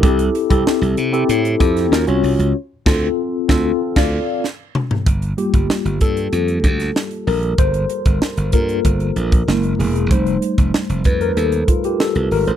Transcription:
<<
  \new Staff \with { instrumentName = "Tine electric piano" } { \time 4/4 \key g \dorian \tempo 4 = 95 <c' e' g' a'>8 r16 <c' e' g' a'>8. r16 <c' e' g' a'>8 r16 <c' e' g' a'>8 <des' f' ges' bes'>16 <des' f' ges' des''>8 r16 | r8 <c' f' a'>8 r8 <c' f' a'>8 r16 <d'' f''>8 r4 r16 | r8 g'4 a'2 bes'8 | c''4. bes'2 gis'8 |
c''8 r4 b'16 bes'16 a'8 f'16 g'16 a'8 bes'16 c''16 | }
  \new Staff \with { instrumentName = "Tine electric piano" } { \time 4/4 \key g \dorian r1 | r1 | r8 <g bes f'>2.~ <g bes f'>8~ | <g bes f'>8 r4 <bes f' a'>8 r4 <gis ais e'>8 r8 |
<g a ees'>4. r2 r8 | }
  \new Staff \with { instrumentName = "Slap bass" } { \clef bass \time 4/4 \key g \dorian c,8 r16 c,16 r16 c,16 c8 a,8 f,8 ees,16 c,16 c,16 des,16 | r8 d,8 r8 d,8 r16 d,8 r4 r16 | g,,8 r16 g,,16 r16 g,,16 g,8 f,8 d,8 r8 bes,,8 | g,,8 r16 g,,16 r16 g,,16 g,8 g,,8 bes,,8 fis,,8 e,,8 |
f,,8 r16 f,,16 r16 f,,16 f,8 ees,8 r8. c,16 aes,,16 a,,16 | }
  \new DrumStaff \with { instrumentName = "Drums" } \drummode { \time 4/4 <hh bd>16 hh16 hh16 <hh bd>16 sn16 hh16 hh16 hh16 hh16 hh16 <hh bd>16 <hh sn>16 sn16 hh16 hho16 hh16 | r8 <cymc bd sn>8 r8 <bd sn>8 r16 <cymc bd sn>8. sn8 toml16 tomfh16 | <hh bd>16 hh16 hh16 <hh bd>16 sn16 hh16 <hh bd>16 hh16 hh16 hh16 <hh bd>16 <hh sn>16 sn16 hh16 hho16 hh16 | <hh bd>16 hh16 hh16 <hh bd>16 sn16 hh16 <hh bd>16 hh16 <hh bd>16 hh16 hh16 <hh bd>16 sn16 hh16 hho16 hh16 |
<hh bd>16 hh16 hh16 <hh bd>16 sn16 hh16 <hh bd>16 hh16 hh16 hh16 <hh bd>16 hh16 sn16 hh16 hho16 hh16 | }
>>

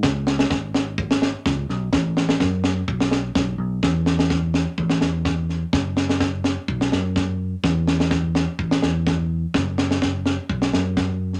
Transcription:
<<
  \new Staff \with { instrumentName = "Fingered electric bass" } { \clef bass \time 4/4 \key a \lydian \tempo 4 = 126 cis,4 gis,,2 cis,8 b,,8 | a,,4 fis,4 b,,4 b,,8 b,,8 | e,2 a,,8 e,4. | fis,,2 b,,8 fis,4. |
e,2 a,,8 e,4. | fis,,2 b,,8 fis,4. | }
  \new DrumStaff \with { instrumentName = "Drums" } \drummode { \time 4/4 <bd sn>8 sn16 sn16 <bd sn>8 sn8 bd16 sn16 sn8 <bd sn>8 sn8 | <bd sn>8 sn16 sn16 <bd sn>8 sn8 bd16 sn16 sn8 <bd sn>4 | <bd sn>8 sn16 sn16 <bd sn>8 sn8 bd16 sn16 sn8 <bd sn>8 sn8 | <bd sn>8 sn16 sn16 <bd sn>8 sn8 bd16 sn16 sn8 <bd sn>4 |
<bd sn>8 sn16 sn16 <bd sn>8 sn8 bd16 sn16 sn8 <bd sn>4 | <bd sn>8 sn16 sn16 <bd sn>8 sn8 bd16 sn16 sn8 <bd sn>8. sn16 | }
>>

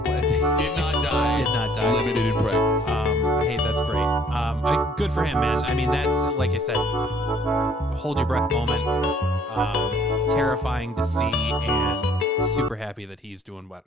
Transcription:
<<
  \new Staff \with { instrumentName = "Clean electric guitar" } { \time 4/4 \key d \major \tempo 4 = 170 fis'8 a'4 cis''8 d''8 d''8 cis''4 | b'4 a'8 g'8 b'4 a'8. r16 | fis'8 a'4 a'8 d''2~ | d''2. r4 |
fis'4 a'2 b'4~ | b'2.~ b'8 r8 | a'8 b'4 cis''2 b'8 | a'2 r2 |
d''4 d''4 b'8 a'4. | }
  \new Staff \with { instrumentName = "Accordion" } { \time 4/4 \key d \major r4 <d' fis' a'>8 r4 <d' fis' b'>8 <d' fis' a'>8 r8 | r4 <cis' e' a'>8 r4 <cis' e' a'>8 <cis' e' a'>8 r8 | r4 <d' fis' a'>8 r4 <d' fis' a'>8 <d' fis' b'>8 r8 | r4 <d' fis' a'>8 r4 <d' fis' a'>8 <d' fis' a'>8 r8 |
r8 <d' fis' a'>8 <d' fis' a'>8 r4. <d' fis' a'>8 <d' fis' a'>8 | r8 <cis' e' a'>8 <cis' e' a'>8 r4. <cis' e' a'>8 <cis' e' a'>8 | r8 <d' fis' a'>8 <d' fis' a'>8 r4. <d' fis' b'>8 <d' fis' a'>8 | r8 <cis' e' a'>8 <cis' e' a'>8 r4. <cis' e' a'>8 <cis' e' b'>8 |
r8 <d' fis' a'>8 <d' fis' b'>8 r4. <d' fis' a'>8 <d' fis' a'>8 | }
  \new Staff \with { instrumentName = "Fingered electric bass" } { \clef bass \time 4/4 \key d \major d,2 d,4 d,4 | a,,2 a,,4 a,,4 | d,2 d,4 d,4 | d,2 d,4 d,4 |
d,2 fis,8 r8 a,,4 | a,,2 cis,8 r8 e,4 | d,2 fis,8 r8 a,,4 | a,,2 cis,8 r8 e,4 |
d,2 fis,8 r8 a,,4 | }
>>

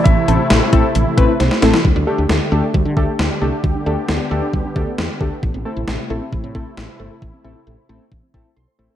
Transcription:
<<
  \new Staff \with { instrumentName = "Grand piano" } { \time 4/4 \key d \dorian \tempo 4 = 134 e''2. r4 | r1 | r1 | r1 |
r1 | }
  \new Staff \with { instrumentName = "Synth arpeggio sound" } { \time 4/4 \key d \dorian e16 e16 e16 e'16 r16 c''16 c''16 a'16 e16 e16 e16 e'16 c''16 c''16 c'16 e16 | g16 d'16 a'16 g'16 a'16 d''16 a'16 d'16 g16 d'16 a'16 g'16 a'16 d''16 d''16 a'16 | g16 d'16 a'16 g'16 a'16 d''16 a'16 d'16 g16 d'16 a'16 g'16 a'16 d''16 d''16 a'16 | e16 c'16 a'16 e'16 a'16 c''16 a'16 c'16 e16 c'16 a'16 e'16 a'16 c''16 c''16 a'16 |
e16 c'16 a'16 e'16 a'16 c''16 a'16 c'16 e16 c'16 a'16 e'16 a'16 c''16 c''16 a'16 | }
  \new Staff \with { instrumentName = "Synth keys" } { \time 4/4 \key d \dorian << { r1 | r1 | r1 | r1 |
r2. c'''4 | } \\ { r8 <a c' e' a'>8 r8 <a c' e' a'>8 r8 <a c' e' b'>8 r8 <a c' e' a'>8 | r8 <a d' g' a'>8 r8 <a d' g' a'>8 r8 <a d' g' a'>8 r8 <a d' g' a'>8 | r8 <a d' g' a'>8 r8 <a d' g' a'>8 r8 <a d' g' a'>8 r8 <a d' g' a'>8 | r8 <a c' e' a'>8 r8 <a c' e' a'>8 r8 <a c' e' a'>8 r8 <a c' e' a'>8 |
r8 <a c' e' a'>8 r8 <a c' e' a'>8 r8 <a c' e' a'>8 r8 <a c' e' a'>8 | } >> }
  \new Staff \with { instrumentName = "Analog synth pad" } { \time 4/4 \key d \dorian << { <c e'>1 | <d g'>1~ | <d g'>1 | <c e'>1~ |
<c e'>1 | } \\ { a1 | a1 | b1 | a1~ |
a1 | } >> }
  \new Staff \with { instrumentName = "Fretless electric bass" } { \clef bass \time 4/4 \key d \dorian a,,16 r16 a,,16 r16 a,,16 r16 a,,16 r16 a,,16 r16 a,,16 r16 b,,16 r16 a,,16 r16 | d,16 d,16 r16 d,16 d,16 r16 d,16 r16 d,16 d16 d,16 r16 d,16 r16 c,16 r16 | d,16 r16 d,16 r16 d,16 r16 d,16 r16 d,16 r16 d,16 r16 e,16 r16 d,16 r16 | a,,16 a,,16 r16 a,,16 a,,16 r16 a,,16 r16 a,,16 a,16 a,,16 r16 a,,16 r16 g,,16 r16 |
a,,16 r16 a,,16 r16 a,,16 r16 a,,16 r16 a,,16 r16 a,,16 r16 b,,16 r16 a,,16 r16 | }
  \new DrumStaff \with { instrumentName = "Drums" } \drummode { \time 4/4 <hh bd>8 hh8 <hh sn>8 <hh bd>8 hh8 <hh bd>8 <hh sn>16 sn16 <hh sn>16 sn16 | bd4 sn4 bd8 bd8 sn4 | bd4 sn4 bd8 bd8 sn8 bd8 | bd4 sn4 bd8 bd8 sn4 |
bd4 r4 bd8 bd8 r4 | }
>>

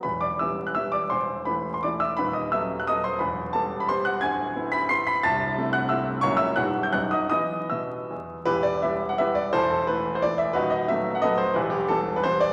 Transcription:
<<
  \new Staff \with { instrumentName = "Grand piano" } { \time 3/4 \key e \minor \tempo 4 = 174 <b' b''>8 <d'' d'''>8 <e'' e'''>8. fis'''16 <e'' e'''>8 <d'' d'''>8 | <c'' c'''>4 <b' b''>8. c'''16 <d'' d'''>8 <e'' e'''>8 | <b' b''>8 <dis'' dis'''>8 <e'' e'''>8. fis'''16 <dis'' dis'''>8 <c'' c'''>8 | <b' b''>4 <a' a''>8. b''16 <c'' c'''>8 <fis'' fis'''>8 |
<gis'' gis'''>4. <b'' b'''>8 <c''' c''''>8 <b'' b'''>8 | <a'' a'''>4. <fis'' fis'''>8 <e'' e'''>8 r8 | <cis'' cis'''>8 <e'' e'''>8 <fis'' fis'''>8. g'''16 <fis'' fis'''>8 <dis'' dis'''>8 | <dis'' dis'''>4 <e'' e'''>4 r4 |
<e' g' b'>8 d''8 <g' b' e''>8. fis''16 <g' b' e''>8 d''8 | <e' a' c''>8 a'8 b'8. c''16 d''8 e''8 | <dis' fis' b'>8 dis''8 e''8. fis''16 <a' b' dis''>8 c''8 | <e' g' b'>8 g'8 a'8. b'16 c''8 d''8 | }
  \new Staff \with { instrumentName = "Grand piano" } { \clef bass \time 3/4 \key e \minor <e,, e,>4 <e g b>4 <e g b>4 | <e,, e,>4 <e a e'>4 <e a e'>4 | <dis,, dis,>4 <fis b a'>4 <fis b a'>4 | <e,, e,>4 <g b g'>4 <g b g'>4 |
<d,, d,>4 <b e'>4 <b e'>4 | <c,, c,>4 <a c' e'>4 <a c' e'>4 | <cis,, cis, fis ais e'>4 <b,,, b,, g b e'>4 <b,,, b,, fis b dis'>4 | <e b e'>4 b,4 e,4 |
<e,, e,>4 <g b e'>4 <g b e'>4 | <e,, e,>4 <e a e'>4 <e a e'>4 | <dis,, dis,>4 <fis a b>4 <fis a b>4 | <e,, e,>4 <e g b>4 <e g b>4 | }
>>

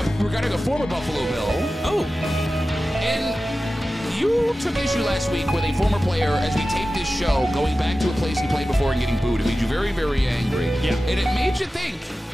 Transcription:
<<
  \new Staff \with { instrumentName = "Clean electric guitar" } { \time 4/4 \key e \major \tempo 4 = 83 r4. b'8 dis''4 dis''4 | e''2~ e''8 cis''4 gis''8~ | gis''8 fis''8 a''8 gis''8 fis''4. fis''8 | e''4. r4 b'4 fis''8 | }
  \new Staff \with { instrumentName = "Steel-string acoustic guitar" } { \time 4/4 \key e \major <gis, dis gis b dis' gis'>8. <gis b dis' gis'>16 <gis, dis gis b dis' gis'>8 <gis b dis' gis'>8. <gis b dis' gis'>16 <gis b dis' gis'>16 <gis b dis' gis'>16 <gis, dis gis b dis' gis'>16 <gis b dis' gis'>8 <gis b dis' gis'>16 | <a, e b cis' a'>8. <b cis' a'>16 <a, e b cis' a'>8 <e b cis' a'>16 <b cis' a'>8 <b cis' a'>16 <e b cis' a'>16 <b cis' a'>16 <a, e b cis' a'>16 <b cis' a'>8 <b cis' a'>16 | <fis, cis fis a cis' gis'>8. <fis a cis' gis'>16 <fis, cis fis a cis'>8 <fis a cis' gis'>16 <fis a cis' gis'>8 <fis a cis' gis'>16 <fis a cis' gis'>16 <fis a cis' gis'>16 <fis, cis fis a cis' gis'>16 <fis a cis' gis'>8 <fis a cis' gis'>16 | <e, b, e b e' gis'>8. <e b e' gis'>16 <e, b, e b e' gis'>8 <e b e' gis'>16 <e b e' gis'>8 <e b e' gis'>16 <e b e' gis'>16 <e b e' gis'>16 <e, b, e b e' gis'>16 <e b e' gis'>8 <e b e' gis'>16 | }
  \new Staff \with { instrumentName = "Upright bass" } { \clef bass \time 4/4 \key e \major gis,,2 dis,8 dis,4. | a,,2 e,8 a,,8 gis,,8 fis,,8 | fis,,2 cis,8 cis,4. | e,,2 b,,8 b,,4. | }
  \new DrumStaff \with { instrumentName = "Drums" } \drummode { \time 4/4 r4 r4 r4 r4 | r4 r4 r4 r4 | bd4 sn4 bd4 sn4 | bd4 sn4 bd4 sn4 | }
>>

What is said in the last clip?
regarding a former Buffalo Bill. Oh, And you took issue last week with a former player as we taped this show going back to a place he played before and getting booed. It made you very, very angry. Yeah. And it made you think,